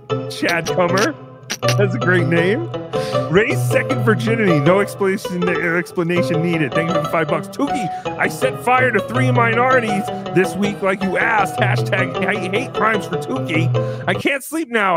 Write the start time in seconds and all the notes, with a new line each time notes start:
Already playing: G#4
0.10 C3 A4
0.49 E3
0.68 D3 B4
0.89 C3 C5
1.63 B2 D5
2.02 B2 E5
2.19 C3
2.37 D3 B4
2.74 E3
2.94 D3 C5
3.13 C3 D5
3.50 B2
3.71 A2 C5
3.90 B2 E5
4.27 C3
4.48 D3 D5
4.66 E3 C5
5.25 B4
5.42 A4
5.47 G4
5.55 A4
6.16 C3 C5
6.34 D3
6.53 E3
6.72 F#3 D5
6.89 E3 E5
6.95 D5
7.05 E5
7.29 G3
7.68 F#3 F#5
8.06 E3 G#5
8.25 D#3
8.42 C#3 D#5
8.78 A#2
8.99 C#5
9.15 B2 D#5
9.35 G3
9.53 F#3
9.71 E3 E5
9.88 D#3 F#5
10.08 G3
10.26 F#3
10.44 E3
10.64 D#3 G5
11.01 F#3 A5
11.21 E3
11.38 D#3 F#5
11.58 B2
11.78 A2
11.98 C3 D#5
12.15 G3 G4
12.35 F#3
12.56 E3
12.75 F#3 A4
12.94 E3 B4
13.13 D3
13.36 C3
13.54 B2
13.75 A2 C5
14.15 G2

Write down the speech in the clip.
Chad Comer. That's a great name. Ray's second virginity. No explanation explanation needed. Thank you for the five bucks. Tookie, I set fire to three minorities this week, like you asked. Hashtag hate, hate crimes for Tookie. I can't sleep now.